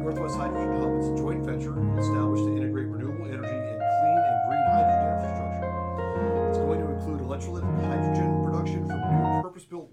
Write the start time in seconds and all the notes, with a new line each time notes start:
Already playing: C#2 A#3 D#4 F#4 C#5 D#5
0.16 C5
0.33 C#2
0.39 A#3
0.44 D#4
0.49 F#4
0.55 A#4
1.76 G#2
1.81 G#3
1.87 D#4
1.92 G#4
1.97 C5
3.07 C#5
3.43 D#5
3.80 F5
4.17 F#5
4.51 F5
4.66 F2
4.72 G#3
4.77 C#4
4.82 G#4
4.88 D#5
5.23 C#5
5.62 C5
5.98 A#4
6.15 F2
6.20 G#3
6.25 C#4
6.35 G#4
7.62 F#2
7.67 D#3
7.73 A#3
7.78 A#4
7.83 G#5
8.90 F#5
9.02 F#2
9.08 D#3
9.14 A#3
9.19 A#4
9.24 A#5